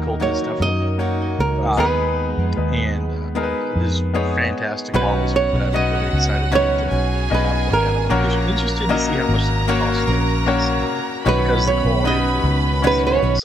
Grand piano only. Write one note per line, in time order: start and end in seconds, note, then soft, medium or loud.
0.00 1.78 D#3 medium
0.00 0.20 A#3 loud
0.00 0.20 D#4 medium
0.00 0.21 F#4 medium
0.00 1.80 A#4 loud
0.20 0.95 A#3 medium
0.20 0.95 D#4 medium
0.20 0.96 F#4 medium
0.20 0.96 C#5 medium
0.98 1.74 A#3 medium
0.98 1.74 D#4 medium
0.98 1.74 F#4 medium
0.98 1.74 C#5 medium
1.77 2.93 D#3 medium
1.77 2.53 B3 medium
1.77 2.53 D#4 medium
1.77 2.53 G#4 medium
1.77 1.85 A4 medium
1.85 2.56 B4 loud
2.56 3.32 B3 medium
2.56 3.32 D#4 medium
2.56 3.32 G#4 medium
2.56 3.33 B4 medium
3.35 4.11 B3 medium
3.35 4.11 D#4 medium
3.35 4.11 G#4 medium
3.35 3.43 A#4 medium
3.43 4.15 B4 medium
4.14 4.89 B3 medium
4.14 4.90 D#4 medium
4.14 4.90 G#4 medium
4.14 4.90 C#5 medium
4.94 6.09 B2 medium
4.94 5.69 C#4 medium
4.94 5.69 D#4 medium
4.94 5.69 F#4 medium
4.94 5.69 B4 medium
4.94 5.01 C5 medium
5.02 5.73 C#5 medium
5.73 6.48 C#4 medium
5.73 6.48 D#4 medium
5.73 6.48 F#4 medium
5.73 6.49 B4 medium
5.73 6.49 D#5 medium
6.51 7.27 C#4 medium
6.51 7.27 D#4 medium
6.51 7.27 F#4 medium
6.51 7.27 B4 medium
6.51 7.28 C#5 medium
7.30 8.06 B3 medium
7.30 8.05 C#4 medium
7.30 8.06 D#4 medium
7.30 8.06 F#4 medium
7.30 8.06 D#5 medium
8.10 9.25 A#2 medium
8.10 8.85 A#3 medium
8.10 8.85 C#4 medium
8.10 8.85 F#4 medium
8.10 8.85 A#4 medium
8.10 8.85 C#5 medium
8.89 9.64 A#3 medium
8.89 9.64 C#4 medium
8.89 9.64 F#4 medium
8.89 9.65 A#4 medium
8.89 9.65 D#5 medium
9.68 10.43 A#3 medium
9.68 10.43 C#4 medium
9.68 10.43 F#4 medium
9.68 10.43 A#4 medium
9.68 10.44 C#5 loud
10.46 11.22 A#3 medium
10.46 11.22 C#4 medium
10.46 11.22 F#4 medium
10.46 11.22 A#4 medium
10.46 11.22 C#5 loud
11.25 12.40 B2 medium
11.25 12.00 C#4 medium
11.25 12.01 D#4 medium
11.25 12.01 F#4 medium
11.25 12.01 B4 medium
11.25 12.01 C#5 loud
12.03 12.79 C#4 medium
12.03 12.79 D#4 medium
12.03 12.80 F#4 medium
12.03 12.80 B4 medium
12.03 12.80 D#5 medium
12.82 13.40 C#4 medium
12.82 13.40 D#4 medium
12.82 13.40 F#4 medium
12.82 13.40 B4 medium
12.82 13.40 C#5 medium